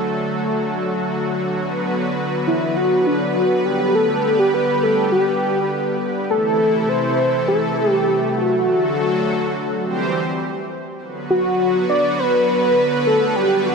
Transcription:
Already playing: D3 F#3 A3 F#4 A4
1.60 B3 B4
2.48 E4
2.77 F#4
3.07 D4
3.36 F#4
3.65 G4
3.95 G3 G4 A4
4.39 G4
4.54 B4
4.83 A4
5.12 G4
6.30 C3 E3 A3 E4 A4
6.89 C5
7.48 A4
7.90 G4
8.07 G4
8.37 F#4
8.66 D3 F#3 F#4 A4
9.83 E3 G3 C4 G4 C5
11.01 D3 F#3 B3 F#4 B4
11.30 F#4
11.89 D5
12.19 B4
13.07 A4
13.36 G3 D4 G4
13.65 F#4

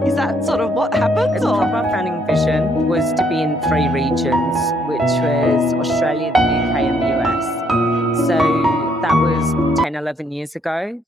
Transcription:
Already playing: G2 D#5
0.02 C#4 D#4 C#5
0.48 D#5
0.94 G#2 D#5
1.40 B3 D#4
1.62 F#5
1.84 G#5
2.29 D#2 D#5
2.75 B3 D#4
2.97 E5
3.19 F#5
3.63 E2 G#5
4.11 B3 E4
4.32 A#5
4.55 G#5
5.00 B2 E5
5.43 B3 E4 D#5
5.90 E5
6.35 A#1 F#5
6.81 C#4 E4
7.02 E5
7.25 E6
7.70 A#2 D#6
8.18 C#4 E4
8.40 C#6
8.64 A#5
9.09 D#2 C#6
9.57 C#4 E4
9.78 B5

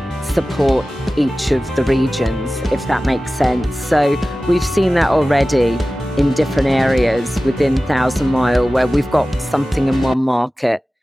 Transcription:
Already playing: D4 D5
0.08 D2 G3 B3 D4 E4 G4, open hi-hat
0.29 G2 D3 G3 B3 D4 G4 A4, kick, snare
0.49 C2 A3 C4 D#4 G4, snare
0.59 snare
0.68 C3 D#3 A3 C4 G4 A4 C5, kick, crash
0.87 A3 C4 F#4 G4 A4, open hi-hat
0.99 C2
1.07 C3 D#3 A3 C4 G4 B4, kick, snare, closed hi-hat
1.26 C2 A3 C4 F#4 G4 A4, open hi-hat
1.39 G4
1.46 G1 D#3 A3 C4 D#4 F#4 G4 A4, kick, closed hi-hat
1.66 D#2 A3 C4 D#4 G4 C5, open hi-hat
1.85 C2 C3 D#3 A3 C4 D#4 G4 A4, kick, snare, closed hi-hat
2.04 A1 A3 C4 G4 B4 C5, open hi-hat
2.08 G4
2.25 C2 C3 D#3 A3 C4 D#4 G4 A4, kick, closed hi-hat
2.44 C2 A3 C4 G4, open hi-hat
2.56 D#4 G4
2.64 C3 D#3 A3 C4 G4 A4 B4, kick, snare, closed hi-hat
2.85 C2 A3 C4 F#4 G4 A4, open hi-hat
3.03 C3 D#3 A3 C4 D#4 F#4 G4 A4, kick, closed hi-hat
3.23 C2 A3 C4 D#4 G4, open hi-hat
3.43 C3 D#3 A3 C4 D#4 G4 A4, kick, snare, closed hi-hat
3.62 B1 A3 D4 F#4, kick, open hi-hat
3.82 B2 F#3 A3 D4 F#4 B4, closed hi-hat
4.02 A3 D4 F#4 A4, open hi-hat
4.13 B1
4.21 B2 F#3 A3 D4 F#4 B4, kick, snare, closed hi-hat
4.41 B1 A3 D4 F#4 A4, open hi-hat
4.51 F#4
4.62 F#1 F#3 A3 D4 F#4, kick, closed hi-hat
4.81 C2 A3 D4 E4 F#4 G4, open hi-hat
5.01 B1 B2 F#3 A3 D4 F#4 A4, kick, snare, closed hi-hat
5.20 F#1 A3 D4 F#4 G4 B4, open hi-hat
5.39 B1 B2 F#3 A3 D4 F#4 A4, kick, closed hi-hat
5.59 B1 A3 D4 F#4, open hi-hat
5.70 D4 F#4
5.78 B2 F#3 A3 D4 F#4 B4, kick, snare, closed hi-hat
5.98 B1 A3 D4 F#4 A4, open hi-hat
6.18 B2 F#3 A3 D4 F#4 A4, kick, snare
6.29 snare
6.37 B1 A3 D4 E4 F#4 G4, snare
6.49 snare
6.57 B2 F#3 A3 D4 F#4 A4, kick, snare
6.69 snare
6.77 A1 A3 D4 F#4 A4, snare
6.88 snare
6.97 B1 B2 F#3 A3 D4 F#4, kick, crash
7.16 A3 D4 F#4 A4, open hi-hat
7.27 B1
7.36 F#3 A3 D4 F#4, kick, snare, closed hi-hat
7.56 B1 A3 D4 F#4 G4 B4, open hi-hat
7.75 F#1 B2 F#3 A3 D4 F#4 B4 D5, kick, closed hi-hat
7.94 D2 A3 D4 F#4 A4 C5, open hi-hat
8.14 B1 F#3 A3 D4 F#4 B4, kick, snare, closed hi-hat
8.33 C2 A3 D4 F#4, open hi-hat
8.54 B1 B2 F#3 A3 D4 F#4, kick, closed hi-hat
8.74 B1 A3 D4 F#4 A4, open hi-hat
8.93 F#3 A3 D4 F#4, kick, snare, closed hi-hat
9.12 D2 A3 D4 F#4 G4 B4, open hi-hat
9.32 B2 F#3 A3 D4 F#4 B4 D5, kick, closed hi-hat
9.51 A2 A3 D4 F#4 A4 C5, open hi-hat
9.71 F#3 A3 D4 F#4 B4, kick, snare
9.90 C2 A3 D4 F#4, snare
10.01 snare

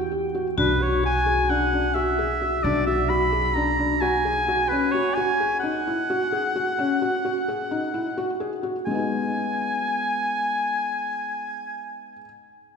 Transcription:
Already playing: E2 G4
0.11 G4
0.35 F#4
0.57 B1 D4 F#4 B4
0.80 F#4 C#5
1.03 F#4 G#5
1.26 G#4
1.49 D4 F#5
1.73 D4
1.94 F#4 E5
2.19 G#4
2.41 F#4
2.64 B1 D4 D5
2.87 F#4 E5
3.09 F#4 B5
3.32 G#4
3.54 D4 A#5
3.79 D4
4.01 F#4 G#5
4.25 G#4
4.48 F#4
4.69 C#4 B4
4.91 F#4 C#5
5.15 F#4 G#5
5.40 G#4
5.60 D#4 F#5
5.87 E4
6.10 F#4
6.32 G#4
6.55 F#4
6.79 C#4
7.02 F#4
7.25 F#4
7.48 G#4
7.71 D#4
7.94 E4
8.17 F#4
8.40 G#4
8.63 F#4
8.86 G#3 G#5
8.91 B3 D#4
8.99 G#4

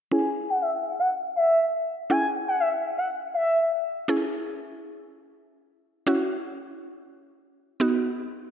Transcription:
0.11 C#4 E4 G#4 G#5
0.50 F#5
0.62 E5
1.00 F#5
1.36 E5
2.10 C#4 E4 G#4 G#5
2.48 F#5
2.60 E5
2.98 F#5
3.34 E5
4.08 C#4 E4 G#4
6.07 C#4 E4 F#4
7.80 B3 D#4 F#4

